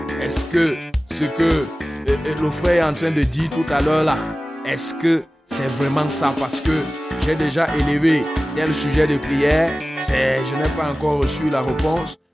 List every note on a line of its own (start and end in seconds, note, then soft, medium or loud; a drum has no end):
0.00 0.43 C#4 medium
0.00 0.43 E4 medium
0.00 0.43 F#4 medium
0.00 0.44 A4 medium
0.08 0.30 D2 medium
0.08 closed hi-hat medium
0.08 shaker medium
0.24 closed hi-hat medium
0.24 shaker medium
0.37 kick loud
0.37 snare loud
0.37 clap medium
0.37 closed hi-hat loud
0.37 shaker medium
0.53 0.63 D2 loud
0.53 shaker medium
0.65 0.88 D3 loud
0.65 closed hi-hat medium
0.65 shaker soft
0.81 closed hi-hat soft
0.81 shaker medium
0.94 kick loud
0.94 closed hi-hat medium
0.94 shaker medium
1.10 1.20 E2 medium
1.10 shaker medium
1.22 1.74 C#4 medium
1.22 1.74 E4 medium
1.22 1.75 F#4 medium
1.22 1.75 A4 medium
1.22 closed hi-hat medium
1.22 shaker medium
1.38 1.49 D2 medium
1.38 closed hi-hat medium
1.38 shaker medium
1.50 kick loud
1.50 snare loud
1.50 clap medium
1.50 closed hi-hat medium
1.50 shaker medium
1.68 shaker soft
1.79 2.02 D2 medium
1.79 open hi-hat medium
1.79 shaker soft
1.96 closed hi-hat medium
1.96 shaker medium
2.08 2.30 G1 loud
2.08 2.78 B3 medium
2.08 2.78 D4 medium
2.08 2.78 F#4 medium
2.08 2.78 A4 medium
2.08 kick loud
2.08 closed hi-hat medium
2.08 shaker medium
2.25 shaker medium
2.37 2.59 G1 medium
2.37 closed hi-hat medium
2.37 shaker medium
2.53 closed hi-hat medium
2.53 shaker medium
2.65 kick loud
2.65 snare loud
2.65 clap loud
2.65 closed hi-hat medium
2.65 shaker medium
2.81 2.91 G1 loud
2.81 closed hi-hat soft
2.81 shaker medium
2.94 3.16 G2 medium
2.94 closed hi-hat medium
2.94 shaker soft
3.10 closed hi-hat soft
3.10 shaker medium
3.22 kick loud
3.22 closed hi-hat medium
3.22 shaker medium
3.39 3.48 G1 loud
3.39 closed hi-hat soft
3.39 shaker medium
3.51 4.03 B3 medium
3.51 4.03 D4 medium
3.51 4.03 F#4 medium
3.51 4.03 B4 loud
3.51 closed hi-hat medium
3.51 shaker soft
3.67 3.77 A1 medium
3.67 closed hi-hat medium
3.67 shaker medium
3.79 4.02 B1 medium
3.79 kick loud
3.79 snare loud
3.79 clap medium
3.79 closed hi-hat medium
3.79 shaker medium
3.96 closed hi-hat soft
3.96 shaker soft
4.08 4.30 A1 loud
4.08 5.00 B3 medium
4.08 5.01 C#4 medium
4.08 5.01 E4 medium
4.08 5.01 G4 medium
4.08 open hi-hat medium
4.08 shaker soft
4.25 closed hi-hat medium
4.25 shaker medium
5.51 5.74 F#2 medium
5.51 5.75 A#3 medium
5.51 5.75 C#4 medium
5.51 5.75 E4 medium
5.51 5.75 G4 loud
5.51 snare medium
5.68 snare medium
5.79 6.31 F#2 medium
5.79 6.32 A#3 medium
5.79 6.32 C#4 medium
5.79 6.32 E4 medium
5.79 6.32 G4 medium
5.79 snare medium
5.96 snare medium
6.09 snare medium
6.25 snare medium
6.37 snare loud
6.53 snare medium
6.65 6.87 B1 loud
6.65 7.35 C#4 medium
6.65 7.35 D4 medium
6.65 7.35 F#4 medium
6.65 7.35 A4 loud
6.65 kick loud
6.65 crash loud
6.65 shaker medium
6.82 shaker medium
6.94 closed hi-hat medium
6.94 shaker medium
7.10 7.20 B1 medium
7.10 closed hi-hat medium
7.10 shaker soft
7.22 kick loud
7.22 snare loud
7.22 clap medium
7.22 closed hi-hat medium
7.22 shaker medium
7.39 7.48 B1 medium
7.39 7.49 B3 medium
7.39 7.49 D4 medium
7.39 7.49 F#4 medium
7.39 shaker medium
7.51 closed hi-hat medium
7.51 shaker medium
7.67 7.77 A1 medium
7.67 7.75 B3 loud
7.67 7.75 D4 loud
7.67 7.75 F#4 loud
7.67 closed hi-hat soft
7.67 shaker medium
7.80 8.02 B1 medium
7.80 7.90 B3 loud
7.80 7.90 D4 loud
7.80 7.90 F#4 loud
7.80 kick loud
7.80 closed hi-hat medium
7.80 shaker medium
7.95 closed hi-hat soft
7.95 shaker medium
8.08 8.60 C#4 medium
8.08 8.60 D4 medium
8.08 8.60 F#4 medium
8.08 8.60 A4 loud
8.08 closed hi-hat medium
8.08 shaker medium
8.24 8.63 B3 medium
8.24 8.63 D4 loud
8.24 8.63 F#4 loud
8.24 closed hi-hat medium
8.24 shaker medium
8.36 8.59 B1 loud
8.36 kick loud
8.36 snare loud
8.36 clap medium
8.36 closed hi-hat medium
8.36 shaker medium
8.53 shaker medium
8.65 8.88 D2 medium
8.65 9.57 C#4 medium
8.65 9.58 E4 medium
8.65 9.58 F#4 medium
8.65 9.58 A4 loud
8.65 open hi-hat medium
8.65 shaker soft
8.81 closed hi-hat medium
8.81 shaker medium
8.94 9.16 D2 loud
8.94 kick loud
8.94 closed hi-hat medium
8.94 shaker medium
9.10 shaker medium
9.23 9.45 D2 loud
9.23 closed hi-hat medium
9.23 shaker medium
9.38 closed hi-hat medium
9.38 shaker medium
9.51 kick loud
9.51 snare loud
9.51 clap loud
9.51 closed hi-hat medium
9.51 shaker medium
9.67 9.77 D2 loud
9.67 9.78 A3 medium
9.67 9.78 C#4 medium
9.67 9.78 F#4 loud
9.67 shaker medium
9.80 10.02 D3 loud
9.80 closed hi-hat medium
9.80 shaker medium
9.95 10.04 A3 loud
9.95 10.04 C#4 medium
9.95 10.04 F#4 loud
9.95 closed hi-hat soft
9.95 shaker medium
10.08 10.30 D2 medium
10.08 10.19 A3 loud
10.08 10.19 C#4 loud
10.08 10.19 F#4 loud
10.08 kick loud
10.08 closed hi-hat medium
10.08 shaker medium
10.25 shaker medium
10.37 10.89 C#4 medium
10.37 10.89 E4 medium
10.37 10.89 F#4 medium
10.37 10.89 A4 loud
10.37 closed hi-hat medium
10.37 shaker medium
10.52 10.92 A3 loud
10.52 10.92 C#4 loud
10.52 10.92 F#4 loud
10.52 closed hi-hat medium
10.52 shaker medium
10.65 10.94 E2 medium
10.65 kick loud
10.65 snare loud
10.65 clap medium
10.65 closed hi-hat medium
10.65 shaker medium
10.82 shaker medium
10.94 11.16 D2 medium
10.94 open hi-hat medium
10.94 shaker soft
11.10 closed hi-hat medium
11.10 shaker medium
11.22 11.45 G1 loud
11.22 11.30 A3 medium
11.22 11.92 D4 medium
11.22 11.92 F#4 medium
11.22 11.92 A4 loud
11.22 kick loud
11.22 closed hi-hat medium
11.22 shaker medium
11.29 11.95 B3 medium
11.39 shaker medium
11.51 closed hi-hat medium
11.51 shaker medium
11.67 11.77 G1 medium
11.67 closed hi-hat medium
11.67 shaker soft
11.79 kick loud
11.79 snare loud
11.79 clap medium
11.79 closed hi-hat loud
11.79 shaker medium
11.96 12.05 G1 medium
11.96 12.06 B3 medium
11.96 12.06 D4 medium
11.96 12.06 F#4 loud
11.96 closed hi-hat soft
11.96 shaker medium
12.08 closed hi-hat medium
12.08 shaker medium